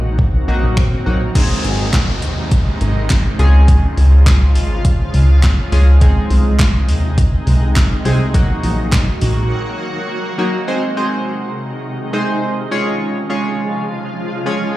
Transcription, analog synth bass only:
0.00 0.19 A#1 loud
0.34 0.43 A#1 medium
0.48 0.58 A#1 loud
0.63 0.92 A#1 medium
1.06 1.17 A#1 loud
1.64 2.24 G#1 medium
2.23 2.62 D#2 loud
2.81 3.20 G#1 medium
3.39 3.78 C#2 loud
3.97 4.57 C#2 medium
4.56 4.95 G#1 medium
5.14 5.53 C#2 medium
5.72 6.11 C#2 loud
6.30 6.90 C2 medium
6.89 7.28 D#2 loud
7.47 7.86 C2 medium
8.05 8.44 C2 loud
8.63 9.02 A#1 loud
9.22 9.41 A#1 medium

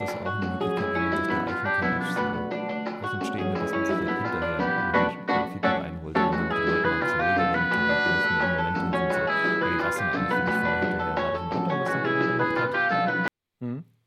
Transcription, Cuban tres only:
0.00 0.24 D4 medium
0.26 0.59 F#4 medium
0.61 0.94 G#4 medium
0.95 1.12 C#4 medium
1.12 1.29 E4 medium
1.30 1.63 B3 medium
1.65 1.82 D4 medium
1.82 2.16 B3 medium
2.17 2.50 B3 medium
2.51 2.68 D4 medium
2.69 3.03 D4 medium
3.04 3.37 F#4 medium
3.38 3.72 G#4 medium
3.73 3.90 C#4 medium
3.90 4.07 E4 medium
4.08 4.41 B3 medium
4.42 4.59 D4 medium
4.59 4.93 B3 medium
4.94 5.05 B3 loud
4.94 5.05 D4 medium
4.94 5.05 F#4 medium
5.29 5.40 B3 medium
5.29 5.40 D4 medium
5.29 5.40 F#4 medium
5.63 5.74 C#4 medium
5.63 5.74 D4 medium
5.63 5.74 F#4 medium
6.15 6.27 C#4 medium
6.15 6.26 D4 medium
6.15 6.27 F#4 loud
6.50 6.84 G#4 medium
6.85 7.18 B4 medium
7.19 7.53 F4 medium
7.54 7.70 B3 medium
7.72 7.88 B3 medium
7.89 8.22 D4 medium
8.24 8.40 A4 medium
8.41 8.58 C#4 medium
8.58 8.92 A4 medium
8.93 9.26 C#4 medium
9.27 9.61 G#4 medium
9.61 9.95 B4 medium
9.96 10.30 F4 medium
10.30 10.47 B3 medium
10.48 10.65 B3 medium
10.65 10.99 D4 medium
10.99 11.16 A4 medium
11.17 11.34 C#4 medium
11.35 11.68 A4 medium
11.70 12.03 C#4 medium
12.05 12.38 G#4 medium
12.39 12.72 B4 medium
12.74 13.07 F4 medium
13.08 13.24 B3 medium

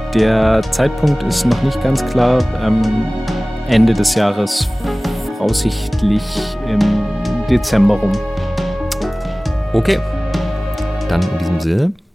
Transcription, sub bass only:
0.00 0.15 D#1 loud
0.20 0.59 D#1 loud
0.64 2.36 D#1 loud
2.40 3.68 D#1 loud
3.72 4.11 D#1 loud
4.61 5.00 F#1 medium
5.05 5.25 D#1 loud
5.49 5.88 G#1 loud
5.93 7.21 E1 medium
7.26 7.64 E1 loud
7.70 9.42 E1 loud
9.46 10.74 G#1 loud
10.79 11.18 G#1 loud

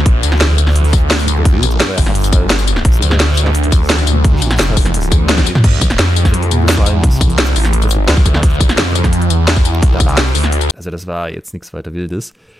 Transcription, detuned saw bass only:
0.06 0.22 A#1 loud
0.23 1.61 D2 medium
1.63 1.79 A#1 loud
1.98 2.49 G1 medium
2.50 2.83 G1 loud
2.85 3.01 A#1 loud
3.02 4.40 D2 loud
4.42 4.58 A#1 loud
4.59 5.10 F1 loud
5.12 5.45 D2 loud
5.64 5.97 D2 loud
5.99 6.50 F2 loud
6.51 7.02 E2 loud
7.03 7.54 C2 loud
7.56 8.07 A1 medium
8.08 8.42 D2 loud
8.43 8.77 D2 loud
8.78 9.29 F2 loud
9.30 9.81 E2 loud
9.83 10.33 C2 loud
10.35 10.71 D2 medium

